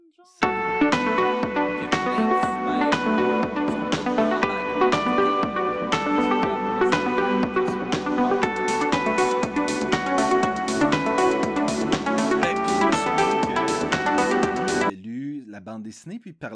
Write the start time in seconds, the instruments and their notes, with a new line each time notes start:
0.43 analog synth bass B1, ambient pad A3 B3 D4, synth pluck F#4, clean electric guitar A4, kick
0.68 analog synth bass B1
0.81 synth pluck D4
0.93 analog synth bass B1, synth pluck B3, clean electric guitar B4, kick, snare
1.06 analog synth bass B1, synth pluck A3
1.18 analog synth bass B1, synth pluck F#4
1.43 analog synth bass B1, kick
1.56 synth pluck D4
1.68 analog synth bass B1
1.81 analog synth bass B1
1.93 analog synth bass B1, clean electric guitar F#4, kick, snare
2.06 synth pluck B3
2.18 analog synth bass B1, synth pluck A3
2.31 synth pluck F#4
2.43 analog synth bass B1, synth pluck F#4, kick
2.68 analog synth bass B1
2.81 synth pluck D4
2.93 analog synth bass B1, synth pluck B3, clean electric guitar B4, kick, snare
3.06 analog synth bass B1, synth pluck A3
3.18 analog synth bass B1, synth pluck F#4
3.43 analog synth bass B1, kick
3.56 synth pluck D4
3.68 analog synth bass B1, kick
3.81 analog synth bass B1
3.93 analog synth bass F#1, kick, snare
4.06 synth pluck B3
4.18 analog synth bass F#1, synth pluck A3
4.31 synth pluck F#4
4.43 analog synth bass B1, ambient pad G3 B3 F#4, synth pluck G4, clean electric guitar B4, kick
4.68 analog synth bass B1
4.81 synth pluck F#4
4.93 analog synth bass B1, synth pluck D4, clean electric guitar D5, kick, snare
5.06 analog synth bass B1, synth pluck B3
5.18 analog synth bass B1, synth pluck G4
5.43 analog synth bass B1, kick
5.56 synth pluck F#4
5.68 analog synth bass B1
5.81 analog synth bass B1
5.93 analog synth bass B1, clean electric guitar A4, kick, snare
6.06 synth pluck D4
6.18 analog synth bass B1, synth pluck B3
6.31 synth pluck G4
6.43 analog synth bass B1, synth pluck G4, kick
6.68 analog synth bass B1
6.81 synth pluck F#4
6.93 analog synth bass B1, synth pluck D4, clean electric guitar B4, kick, snare
7.06 analog synth bass B1, synth pluck B3
7.18 analog synth bass B1, synth pluck G4
7.43 analog synth bass B1, kick
7.56 synth pluck F#4
7.68 analog synth bass B1, kick
7.81 analog synth bass B1
7.93 analog synth bass F#1, kick, snare
8.06 synth pluck D4
8.18 analog synth bass F#1, synth pluck B3
8.31 synth pluck G4
8.43 analog synth bass D2, ambient pad D3 A3 C#4 E4, synth pluck F#4, clean electric guitar A4, kick, closed hi-hat
8.56 closed hi-hat
8.68 analog synth bass D2, open hi-hat
8.81 synth pluck D4, closed hi-hat
8.93 analog synth bass D2, synth pluck C#4, clean electric guitar B4, kick, snare, closed hi-hat
9.06 analog synth bass D2, synth pluck A3, closed hi-hat
9.18 analog synth bass D2, synth pluck F#4, open hi-hat
9.31 closed hi-hat
9.43 analog synth bass D2, kick, closed hi-hat
9.56 synth pluck D4, closed hi-hat
9.68 analog synth bass D2, open hi-hat
9.81 analog synth bass D2, closed hi-hat
9.93 analog synth bass D2, clean electric guitar F#4, kick, snare, closed hi-hat
10.06 synth pluck C#4, closed hi-hat
10.18 analog synth bass D2, synth pluck A3, open hi-hat
10.31 synth pluck F#4, closed hi-hat
10.43 analog synth bass D2, synth pluck F#4, kick, closed hi-hat
10.56 closed hi-hat
10.68 analog synth bass D2, open hi-hat
10.81 synth pluck D4, closed hi-hat
10.93 analog synth bass D2, synth pluck C#4, clean electric guitar B4, kick, snare, closed hi-hat
11.06 analog synth bass D2, synth pluck A3, closed hi-hat
11.18 analog synth bass D2, synth pluck F#4, open hi-hat
11.31 closed hi-hat
11.43 analog synth bass D2, kick, closed hi-hat
11.56 synth pluck D4, closed hi-hat
11.68 analog synth bass D2, kick, open hi-hat
11.81 analog synth bass D2, closed hi-hat
11.93 analog synth bass D1, kick, snare, closed hi-hat
12.06 synth pluck C#4, closed hi-hat
12.18 analog synth bass A1, synth pluck A3, open hi-hat
12.31 synth pluck F#4, closed hi-hat
12.43 analog synth bass E2, ambient pad E3 G3 B3 D4 F#5, synth pluck G4, clean electric guitar G4, kick, closed hi-hat
12.56 closed hi-hat
12.68 analog synth bass E2, open hi-hat
12.81 synth pluck E4, closed hi-hat
12.93 analog synth bass E2, synth pluck D4, clean electric guitar A4, kick, snare, closed hi-hat
13.06 analog synth bass E2, synth pluck B3, closed hi-hat
13.18 analog synth bass E2, synth pluck G4, open hi-hat
13.31 closed hi-hat
13.43 analog synth bass E2, kick, closed hi-hat
13.56 synth pluck E4, closed hi-hat
13.68 analog synth bass E2, open hi-hat
13.81 analog synth bass E2, closed hi-hat
13.93 analog synth bass E2, clean electric guitar F#4, kick, snare, closed hi-hat
14.06 synth pluck D4, closed hi-hat
14.18 analog synth bass E2, synth pluck B3, open hi-hat
14.31 synth pluck G4, closed hi-hat
14.43 analog synth bass E2, synth pluck G4, kick, closed hi-hat
14.56 closed hi-hat
14.68 analog synth bass E2, open hi-hat
14.81 synth pluck E4, closed hi-hat